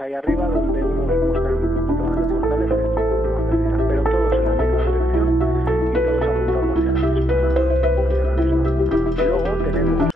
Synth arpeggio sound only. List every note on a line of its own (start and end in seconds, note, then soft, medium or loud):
0.27 0.30 E4 medium
0.41 0.44 E4 medium
0.55 0.58 E5 medium
0.68 0.73 G4 medium
0.96 0.98 E4 medium
1.09 1.11 E4 medium
1.22 1.25 E4 medium
1.35 1.38 E5 loud
1.49 1.54 G4 medium
1.76 1.79 E4 medium
1.89 1.92 E4 medium
2.03 2.06 E4 medium
2.17 2.20 E5 medium
2.30 2.35 G4 medium
2.57 2.60 E4 medium
2.71 2.74 E4 loud
2.84 2.87 E4 medium
2.98 3.01 E5 medium
3.11 3.16 G4 medium
3.38 3.41 E4 medium
3.52 3.55 E4 medium
3.65 3.68 E4 medium
3.79 3.82 E5 medium
3.92 3.97 G4 medium
4.19 4.22 E4 medium
4.32 4.35 E4 medium
4.45 4.49 E4 medium
4.59 4.62 E5 loud
4.73 4.78 F#4 medium
5.00 5.03 E4 medium
5.13 5.16 E4 medium
5.27 5.30 E4 loud
5.41 5.44 E5 medium
5.54 5.59 F#4 medium
5.81 5.84 E4 medium
5.95 5.98 E4 medium
6.08 6.11 E4 loud
6.21 6.25 E5 medium
6.35 6.40 F#4 medium
6.62 6.65 E4 medium
6.76 6.79 E4 medium
6.89 6.92 E4 loud
7.02 7.06 E5 medium
7.15 7.21 G4 medium
7.43 7.46 E4 medium
7.56 7.60 E4 loud
7.70 7.73 E4 medium
7.83 7.87 E5 medium
7.97 8.02 G4 medium
8.24 8.27 E4 medium
8.38 8.41 E4 medium
8.52 8.55 E4 medium
8.65 8.68 E5 medium
8.79 8.84 G4 medium
8.92 8.95 E4 loud
9.06 9.09 E4 medium
9.19 9.22 E5 medium
9.33 9.38 G4 medium
9.60 9.63 E4 medium
9.74 9.77 E4 medium
9.88 9.90 E4 loud
10.01 10.04 E5 loud